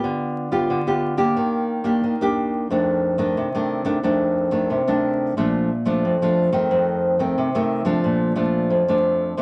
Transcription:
nylon-string guitar
Already playing: B3 F4 G4
0.04 D3
0.52 B3 F4 G4
0.70 D3
0.87 B3 F4 G4
1.17 A#3 D4 G4
1.37 D#3
1.84 A#3 D4 G4
2.04 D#3
2.21 A#3 D4 G4
2.70 F2 D#3 A3 D4
3.18 D#3 A3 D4
3.37 C3
3.55 D#3 A3 D4
3.85 D#3 A3 D4
4.03 F2 D#3 A3 D4
4.51 D#3 A3 D4
4.70 C3
4.87 D#3 A3 D4
5.37 A#2 F3 A3 D4
5.85 F3 A3 D4
6.05 F2
6.22 F3 A3 D4
6.53 D#3 A3 C4
6.71 F2
7.19 D#3 A3 C4
7.38 C3
7.55 D#3 A3 C4
7.85 F3 A3 D4
8.04 A#2
8.36 F3 A3 D4
8.70 F2
8.88 F3 A3 D4
9.37 C3 F3 A#3 D4

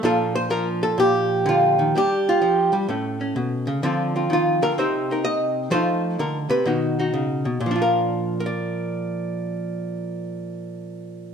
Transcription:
hollow-body jazz guitar
0.03 A#2 F3 D4 F4 A4
0.35 C5
0.50 F3 A#4
0.83 A4
0.98 A#2 G4
1.46 D3 F4
1.79 D#3
1.95 G3 D4 G4
2.29 F4
2.42 F3
2.73 G3
2.89 A2 A3 C#4
3.21 C#4
3.36 B2
3.67 C#3
3.83 D3 F3 C4 F4
4.16 C4 F4
4.30 D#3 F4
4.62 D3 A#4
4.78 C3 C4 D#4 A#4 C5
5.11 D#4 A#4
5.25 D#5
5.71 F3 A3 D#4 F4 C5
6.19 D3 A#4
6.50 C3 B4
6.66 B2 D#3 D#4 F#4
6.99 D#4 F#4
7.14 C#3
7.45 B2
7.60 A#2
7.66 F3
7.71 D4
7.76 F4
7.82 A#4
8.40 A#4
8.46 D5

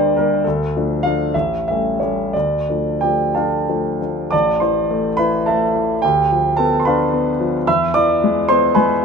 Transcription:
grand piano
Already playing: D2 G3 A#3 D4 C5 D5 E5
0.16 G3 A#3 D4 A#4
0.44 D2 A4
0.76 F3 A3 D4
1.03 F3 A3 D4 F5
1.34 A1 E5
1.68 G3 A3 C#4 E5
2.00 G3 A3 C#4 C#5
2.33 D2 D5
2.69 F3 A3 D4
3.01 F3 A3 D4 G4 G5
3.35 F3 A3 D4 A4 F5 A5
3.69 F3 A3 D4
4.01 F3 A3 D4
4.31 A1 D5 A5 D6
4.60 E3 C5 A5 C6
4.91 A3
5.17 E4 B4 B5
5.46 A3 A4 E5 A5
5.75 E3
6.02 D2 G4 G5
6.32 F3
6.57 B3 A4 A5
6.80 C6
6.85 D4 B4 F5 B5
7.13 B3
7.40 F3
7.67 E2 E5 B5 E6
7.94 E3 D5 D6
8.24 G#3
8.49 B3 C5 C6
8.75 G#3 B4 G#5 B5

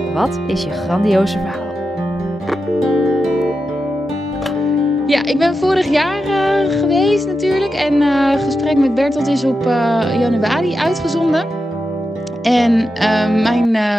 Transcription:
steel-string acoustic guitar
Already playing: F2 F3 G3 F4
0.06 C4
0.25 F3 F4
0.49 G3
0.69 F2 C4
0.90 F3
1.11 C4
1.34 G3
1.54 F2 C4
1.75 G3
1.97 F3
2.20 G3
2.40 G2 G3 C4 D4
2.62 D4
2.82 D3 C4
3.06 G3
3.24 D2 E4
3.68 D3
4.09 G2 D4
4.32 C4
4.55 D3
4.77 C4
4.98 D2
5.40 F2
5.61 E2
5.82 D2 F4
6.03 D4
6.23 D3 D4
6.46 A3
6.66 A2
7.07 D3
7.50 D2 F4
7.72 D4
7.92 D3
8.14 D4
8.34 A2 G4
8.76 D3
9.19 C3 G3 E4 G4
9.61 E3
9.83 G4
10.02 G2 C4
10.45 E3
10.85 C3 E4
11.08 G3
11.29 E3
11.50 G3
11.71 G2
12.15 E3
12.56 F2 A3 C4
12.79 A3
13.00 F3 C4
13.22 A3
13.41 F2 E4

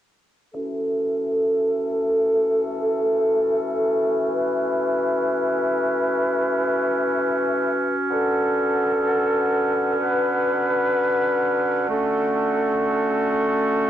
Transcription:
woodwind section
0.55 E3 A3 C#4 F#4 A4
4.33 B4
8.11 D3 B3 A4
10.00 B4
11.89 A3 C#4 F#4 A4

